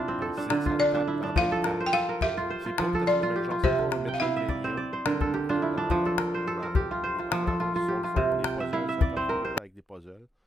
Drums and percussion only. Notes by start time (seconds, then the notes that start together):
0.37 calabash click
0.50 calabash click
0.66 calabash thump
0.79 calabash click
0.95 calabash click
1.23 calabash click
1.36 calabash thump
1.51 calabash click
1.64 calabash click
2.21 calabash thump
2.65 calabash click
2.78 calabash click
2.93 calabash thump
3.06 calabash click
3.22 calabash click
3.51 calabash click
3.63 calabash thump, calabash click
3.79 calabash click
3.92 calabash click
4.08 calabash click
4.49 calabash thump, calabash click
5.06 calabash click
5.21 calabash thump
5.34 calabash click
5.49 calabash click
5.90 calabash thump
6.06 calabash click
6.18 calabash click
6.75 calabash thump
7.19 calabash click
7.32 calabash click
7.47 calabash thump
7.60 calabash click
8.04 calabash click
8.16 calabash thump
8.32 calabash click
8.44 calabash click
9.01 calabash thump
9.45 calabash click